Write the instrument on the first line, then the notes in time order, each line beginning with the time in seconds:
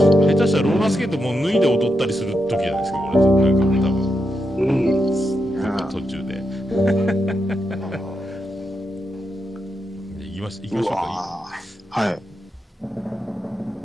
grand piano
0.00 G2 D3 A#3 G4 D5
1.53 A#3 G4 D5
2.33 A#4 D5
2.53 D5 F5
2.72 G5
2.93 G5 A#5
3.13 C2 G2 C4 G4 D5
4.85 C4 G4 D5
6.71 G2 A#3 G4
6.78 D5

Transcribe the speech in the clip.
下手したらローラースケートもう脱いで踊ったりする時じゃないですか、これ。なんか多分、うん。どっか途中で。で行きまし、行きまうしょうか。はい。